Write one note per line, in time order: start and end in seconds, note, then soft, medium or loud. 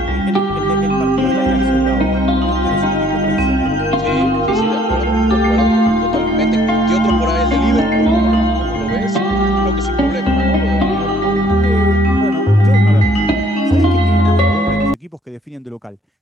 0.00 13.30 F4 medium
0.00 13.30 G5 medium
0.08 0.19 C2 medium
0.08 0.19 G3 medium
0.22 0.28 G3 medium
0.35 1.14 G4 loud
0.35 0.48 G4 medium
0.49 1.28 G1 medium
0.63 0.74 G3 medium
0.77 0.90 G3 medium
0.90 1.03 C4 medium
1.18 2.00 C4 medium
1.18 1.29 D#4 medium
1.32 1.43 G3 medium
1.45 2.02 A#1 loud
1.45 1.52 G3 medium
1.59 1.72 G4 medium
1.87 1.98 G3 medium
2.00 2.66 C2 medium
2.00 2.13 G3 medium
2.00 2.29 D#4 medium
2.14 2.27 C4 medium
2.28 2.85 F4 loud
2.42 2.53 D#4 medium
2.55 2.66 G3 medium
2.69 3.34 G1 medium
2.69 2.76 G3 medium
2.83 3.34 D#4 medium
2.83 2.96 G4 medium
3.11 3.22 G3 medium
3.24 3.37 G3 medium
3.38 3.61 C2 medium
3.38 3.51 C4 medium
3.65 4.06 G1 medium
3.65 3.72 D#4 medium
3.79 3.90 A#4 medium
3.93 4.48 F4 loud
3.93 4.04 A#4 medium
4.07 4.44 G1 medium
4.07 4.20 C4 medium
4.21 4.34 D#4 medium
4.34 4.47 A#4 medium
4.48 4.60 F1 loud
4.48 4.61 A3 medium
4.48 5.30 A4 loud
4.62 4.75 D#4 medium
4.89 5.68 C2 medium
4.89 5.00 F4 medium
5.03 5.14 A3 medium
5.17 5.23 A3 medium
5.30 5.58 G4 loud
5.30 5.44 A4 medium
5.44 5.57 A3 loud
5.58 5.69 A3 medium
5.58 6.15 F4 medium
5.72 5.85 A3 medium
5.86 6.42 D#1 loud
5.86 5.99 D#4 medium
6.13 6.70 D#4 medium
6.13 6.24 F4 medium
6.27 6.38 A3 medium
6.41 7.06 F1 medium
6.41 6.47 A3 medium
6.55 6.68 A4 medium
6.68 6.81 A3 medium
6.68 7.47 F4 medium
6.82 6.93 A3 medium
6.96 7.09 A3 medium
7.10 7.75 C2 medium
7.10 7.23 D#4 medium
7.37 7.48 F4 medium
7.51 7.62 A3 medium
7.51 7.77 C#4 medium
7.65 7.71 A3 medium
7.78 8.01 F1 medium
7.78 8.07 D#4 medium
7.78 7.91 A4 medium
7.92 8.05 A3 loud
8.06 8.62 C2 medium
8.06 8.17 A3 medium
8.06 8.57 F4 medium
8.20 8.33 A3 medium
8.33 8.47 D#4 medium
8.61 8.72 A1 loud
8.61 8.72 F4 medium
8.75 8.86 F1 loud
8.75 8.86 A3 medium
8.88 9.00 D#1 loud
8.88 8.95 G3 medium
9.02 9.15 G4 medium
9.16 9.29 G3 loud
9.16 9.67 G4 loud
9.30 10.09 A#1 medium
9.30 9.41 G3 medium
9.44 9.57 G3 medium
9.57 9.70 D#4 medium
9.85 9.96 F4 medium
9.99 10.10 G3 medium
9.99 10.06 C#4 medium
10.12 10.19 G3 medium
10.26 10.83 C#2 medium
10.26 10.54 C4 medium
10.26 10.39 G4 medium
10.40 10.52 G3 medium
10.54 10.65 G3 medium
10.54 10.61 D#4 loud
10.67 10.80 G3 medium
10.81 11.46 G#1 medium
10.81 10.94 D#4 medium
10.81 12.70 G4 loud
11.08 11.20 D#4 medium
11.22 11.33 G3 medium
11.36 11.43 G3 medium
11.50 12.15 D#2 medium
11.50 11.63 G4 medium
11.64 11.76 G3 medium
11.77 11.88 G3 medium
11.91 12.04 G3 medium
12.05 12.18 C4 medium
12.32 12.44 D#4 medium
12.46 13.03 G#2 medium
12.60 12.73 G3 medium
12.74 12.85 G#3 medium
12.88 12.99 D#4 medium
13.01 13.16 C2 medium
13.01 13.12 G#3 loud
13.15 13.27 G#1 medium
13.15 13.26 D#4 loud
13.29 13.40 A#1 loud
13.29 13.40 G#3 medium
13.29 13.86 D#4 loud
13.43 13.56 G#3 medium
13.56 13.70 C#4 medium
13.70 14.49 F2 medium
13.84 14.35 F4 medium
13.84 13.95 F4 medium
13.98 14.09 G#3 medium
14.12 14.18 G#3 medium
14.25 14.38 G#4 medium
14.39 14.52 G#3 loud
14.39 14.94 C#5 loud
14.53 14.64 G#3 medium
14.66 14.94 G#1 loud
14.66 14.80 G#3 medium
14.80 14.93 C#4 medium